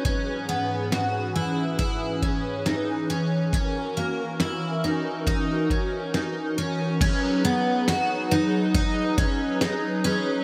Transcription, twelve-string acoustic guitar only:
X:1
M:4/4
L:1/8
Q:1/4=69
K:G#m
V:1 name="Twelve-string acoustic guitar"
C B, F E E C D C | C A, E D D C D C | C B, F D D C D C |]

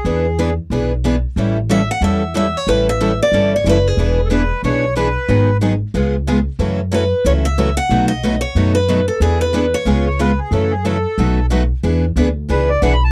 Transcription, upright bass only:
X:1
M:4/4
L:1/8
Q:"Swing" 1/4=183
K:Emix
V:1 name="Upright bass" clef=bass
E,,4 B,,,4 | A,,,4 E,,4 | A,,,4 =G,,,2 F,,,2 | E,,,4 B,,,4 |
G,,,4 C,,4 | F,,4 C,,4 | B,,,4 F,,4 | E,,4 C,,4 |
F,,4 B,,,4 | E,,2 D,,2 C,,2 B,,,2 |]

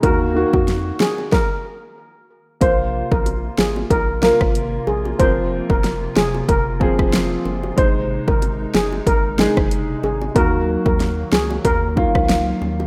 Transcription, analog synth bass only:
X:1
M:4/4
L:1/16
Q:"Swing 16ths" 1/4=93
K:Ebdor
V:1 name="Analog synth bass" clef=bass
E,,3 F,,3 z8 z2 | B,,,3 B,,,3 A,,,2 B,,,3 A,,,3 B,,,2 | F,,,3 F,,,3 F,,,2 F,,,3 F,,,3 G,,,2 | A,,,3 A,,,3 G,,,2 A,,,3 G,,,3 A,,,2 |
E,,3 E,,3 D,,2 E,,3 D,,3 E,,2 |]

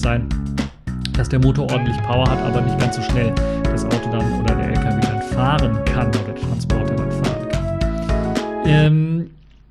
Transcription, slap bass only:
X:1
M:4/4
L:1/16
Q:1/4=108
K:F#dor
V:1 name="Slap bass" clef=bass
C,,2 C,,3 z B,,,2 C,,2 C,,2 C, C,, z E,,, | F,,,2 F,,,3 z F,,,2 A,,,2 A,,,2 z2 B,,,2 | C,,2 C,,3 z B,,,2 C,,2 C,,2 z2 E,,,2 | F,,,2 F,,,3 z F,,,2 A,,,2 A,,,2 z2 B,,,2 |]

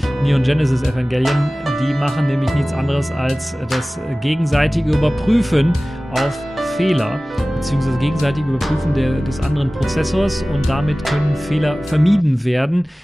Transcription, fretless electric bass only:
X:1
M:6/8
L:1/8
Q:3/8=49
K:Em
V:1 name="Fretless electric bass" clef=bass
C,,4- C,, _E,, | E,,4- E,, ^G,,, | A,,,4- A,,, =F,,, | F,,,3 =F,,,2 _E,,, |
E,,,4- E,,, ^C,, |]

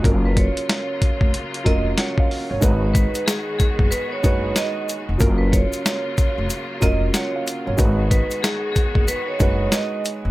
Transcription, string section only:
X:1
M:4/4
L:1/8
Q:"Swing 16ths" 1/4=93
K:G#dor
V:1 name="String section"
[C,F,A,E]8 | [D,G,B,F]8 | [C,F,A,E]8 | [D,G,B,F]8 |]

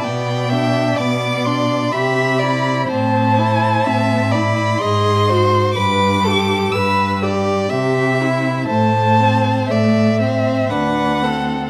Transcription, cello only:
X:1
M:3/4
L:1/8
Q:1/4=62
K:C
V:1 name="Cello" clef=bass
B,,2 B,,2 C,2 | [K:Am] A,,2 A,,2 _A,,2 | G,,2 G,,2 C,2 | A,,2 A,,2 D,,2 |]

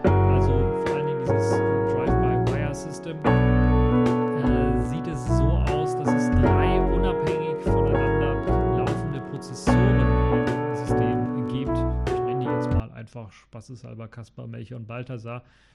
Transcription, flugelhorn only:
X:1
M:4/4
L:1/16
Q:"Swing 16ths" 1/4=75
K:Bdor
V:1 name="Flugelhorn"
F2 ^A4 A4 F2 z4 | z2 A4 F2 z2 E z F2 z2 | F2 ^A4 A4 F2 z4 | z2 A4 F2 z2 E z F2 z2 |]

